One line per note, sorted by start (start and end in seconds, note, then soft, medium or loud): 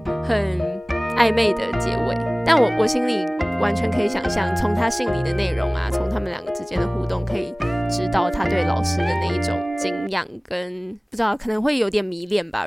0.05 0.60 D#2 medium
0.05 0.59 F4 medium
0.05 0.59 G4 medium
0.05 0.60 A#4 medium
0.05 0.58 D#5 medium
0.60 0.90 F4 soft
0.60 0.90 A#4 medium
0.60 0.89 D#5 medium
0.89 1.43 D#2 medium
0.89 1.69 A#3 medium
0.89 1.43 F4 medium
0.89 1.43 G4 medium
0.89 1.44 A#4 medium
0.89 1.70 A#4 medium
0.89 1.73 D#5 medium
0.89 1.42 D#5 medium
1.43 1.73 F4 soft
1.43 1.73 A#4 medium
1.43 1.73 D#5 medium
1.72 2.82 A#1 medium
1.72 2.52 A#3 medium
1.72 2.27 F4 medium
1.72 2.26 G4 medium
1.72 2.26 A#4 medium
1.72 2.54 A#4 medium
1.72 2.25 D#5 medium
1.72 2.53 F5 medium
2.26 2.56 F4 soft
2.26 2.56 A#4 soft
2.26 2.57 D#5 medium
2.55 3.36 D#4 medium
2.55 3.10 F4 medium
2.55 3.10 G4 medium
2.55 3.09 A#4 medium
2.55 3.09 D#5 medium
2.55 3.40 G5 loud
2.59 3.38 D#5 medium
3.10 3.38 F4 soft
3.10 3.40 A#4 soft
3.10 3.39 D#5 medium
3.39 3.95 F2 medium
3.39 4.20 C4 medium
3.39 3.94 F4 medium
3.39 3.93 G#4 medium
3.39 3.93 C5 medium
3.39 3.92 D#5 medium
3.39 4.26 F5 medium
3.43 4.22 C5 medium
3.93 4.23 F4 soft
3.93 4.24 G#4 soft
3.93 4.24 D#5 medium
4.23 4.79 F2 medium
4.23 5.87 F4 medium
4.23 4.77 F4 medium
4.23 4.77 G#4 medium
4.23 4.77 C5 medium
4.23 4.76 D#5 medium
4.23 5.30 G#5 medium
4.27 5.89 F5 medium
4.77 5.05 F4 soft
4.77 5.06 G#4 soft
4.77 5.06 D#5 medium
5.06 6.17 C2 medium
5.06 5.61 F4 medium
5.06 5.60 G#4 medium
5.06 5.61 C5 medium
5.06 5.59 D#5 medium
5.30 5.88 G5 medium
5.60 5.91 F4 soft
5.60 5.92 G#4 medium
5.60 5.91 D#5 medium
5.91 6.46 F4 medium
5.91 6.46 G#4 medium
5.91 6.45 C5 medium
5.91 6.45 D#5 medium
6.46 6.75 F4 soft
6.46 6.77 G#4 medium
6.46 6.76 D#5 medium
6.75 7.30 A#1 loud
6.75 7.30 F4 medium
6.75 7.30 G4 medium
6.75 7.29 A#4 medium
6.75 7.28 D5 loud
7.29 7.60 F4 medium
7.29 7.60 A#4 soft
7.29 7.60 D5 medium
7.60 8.15 A#1 medium
7.60 8.40 D4 medium
7.60 8.14 F4 medium
7.60 8.14 G4 medium
7.60 8.14 A#4 medium
7.60 8.12 D5 medium
7.60 8.41 D5 medium
7.60 8.45 F5 medium
8.14 8.43 F4 soft
8.14 8.44 A#4 soft
8.14 8.44 D5 medium
8.44 9.53 F2 medium
8.44 8.93 D4 medium
8.44 8.98 F4 medium
8.44 8.98 G4 medium
8.44 8.98 A#4 medium
8.44 8.97 D5 medium
8.44 8.95 D5 medium
8.44 8.65 F#5 medium
8.65 8.99 G5 medium
8.98 9.27 F4 soft
8.98 9.26 G4 medium
8.98 9.28 A#4 medium
8.98 9.28 D5 medium
8.98 9.27 G5 medium
8.98 9.30 A#5 loud
9.27 10.07 D4 medium
9.27 9.82 F4 medium
9.27 9.81 G4 medium
9.27 9.81 A#4 medium
9.27 9.80 D5 medium
9.27 10.07 D5 medium
9.27 10.07 F5 loud
9.81 10.07 F4 soft
9.81 10.07 A#4 medium
9.81 10.07 D5 soft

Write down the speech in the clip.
很暧昧的结尾，但我我心里。完全可以想象，从他信里的内容啊，从他们两个之间的互动，可以知道他对老师的那一种敬仰跟不知道可能会有点迷恋吧。